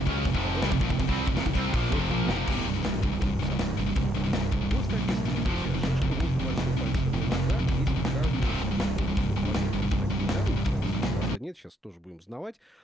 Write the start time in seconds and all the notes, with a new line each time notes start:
0.05 C#2 C#3 G#3 C#4, kick
0.24 F1 F2 C3, kick, open hi-hat
0.33 F1 F2 C3 F3, kick
0.62 C2 C3 G3, snare, open hi-hat
0.71 F1 F2 C3, kick
0.81 A#1 A#2 F3, kick
0.90 F1 F2 C3, kick
0.99 F1 F2 C3, kick, open hi-hat
1.08 C2 C3 G3 C4, kick
1.27 F1 F2 C3, kick
1.36 F1 F2 C3, snare, open hi-hat
1.45 F1 F2 C3, kick
1.53 C2 C3 G3 C4, kick
1.72 A#1 A#2 F3 A#3, kick, open hi-hat
1.91 F1 F2 C3 F3, kick
2.10 A#1 A#2 F3 A#3, high tom
2.28 F1 F2 C3 F3, snare
2.47 C1 C2 G2 C3, kick, crash
2.65 C1 C2 G2
2.74 C2 G2
2.83 C1 C2 G2, snare, open hi-hat
3.02 C1 C2 G2, kick
3.12 C2 G2
3.21 C1 C2 G2, kick, open hi-hat
3.39 C1 C2 G2
3.50 C2 G2
3.59 C1 C2 G2, snare, open hi-hat
3.77 G1 C2 G2
3.86 C2 G2
3.96 C1 C2 G2, kick, open hi-hat
4.15 C1 C2 G2
4.24 C2 G2
4.33 C1 C2 G2, snare, open hi-hat
4.52 C2 G2, kick
4.61 C2 G2
4.71 C1 C2 G2, kick, open hi-hat
4.89 A#1 C2 G2
4.98 C2 G2
5.08 A#1 C2 G2, snare, open hi-hat
5.26 C2 G2, snare
5.36 C2 G2
5.45 F1 F2 C3 F3, kick, open hi-hat
5.65 F1 F2 C3
5.74 F2 C3
5.83 F1 F2 C3, snare, open hi-hat
6.02 F1 F2 C3, kick
6.12 F2 C3
6.20 F1 F2 C3, kick, open hi-hat
6.39 F1 F2 C3
6.50 F2 C3
6.57 F1 F2 C3, snare, open hi-hat
6.75 C2 F2 C3
6.86 F2 C3
6.94 F1 F2 C3, kick, open hi-hat
7.13 F1 F2 C3
7.22 F2 C3
7.31 F1 F2 C3, snare, open hi-hat
7.41 snare
7.50 F2 C3, kick
7.59 F2 C3
7.67 F1 F2 C3, kick, open hi-hat
7.87 D#1 F2 C3, kick
7.96 F2 C3
8.04 A#1 F2 C3, snare, open hi-hat
8.23 F2 C3, kick
8.33 F2 C3
8.42 C1 C2 G2 C3, kick, open hi-hat
8.60 C1 C2 G2
8.71 C2 G2
8.79 C1 C2 G2, snare, open hi-hat
8.98 C1 C2 G2, kick
9.08 C2 G2
9.17 C1 C2 G2, kick, open hi-hat
9.36 C1 C2 G2
9.45 C2 G2
9.54 C1 C2 G2, snare, open hi-hat
9.73 G1 C2 G2
9.82 C2 G2
9.91 C1 C2 G2, kick, open hi-hat
10.10 C1 C2 G2
10.19 C2 G2
10.29 C1 C2 G2, snare, open hi-hat
10.46 C2 G2, kick
10.56 C2 G2
10.65 C1 C2 G2, kick, open hi-hat
10.82 A#1 C2 G2
10.93 C2 G2
11.02 A#1 C2 G2, snare, open hi-hat
11.22 C2 G2, snare
11.29 C2 G2